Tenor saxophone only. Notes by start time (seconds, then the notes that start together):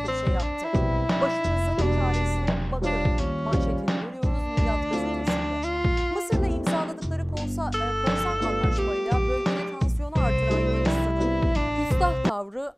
0.08 C4
0.42 D4
0.64 E4
1.11 E4
1.81 D4
2.86 D4
3.20 C#4
4.25 D4
5.29 D4
5.64 F4
7.74 A4
8.78 G4
9.13 G4
10.17 C4
10.87 E4
11.56 D4
11.91 C4
12.26 E4